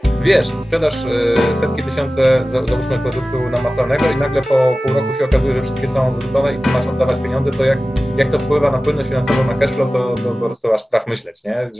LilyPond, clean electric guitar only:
\new Staff \with { instrumentName = "Clean electric guitar" } { \time 12/8 \key a \minor \tempo 4. = 45 r4. <a c' g' b'>8 r2 r8 <a c' g' b'>8 r4 | r4. <a c' g' b'>8 r2 r8 <a c' g' b'>8 r4 | }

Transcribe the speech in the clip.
wiesz, sprzedasz y, setki tysiące, załóżmy, produktu namacalnego i nagle po pół roku się okazuje, że wszystkie są zwrócone i ty masz oddawać pieniądze, to jak, jak to wpływa na płynność finansową, na cashflow, to po prostu aż strach myśleć, nie?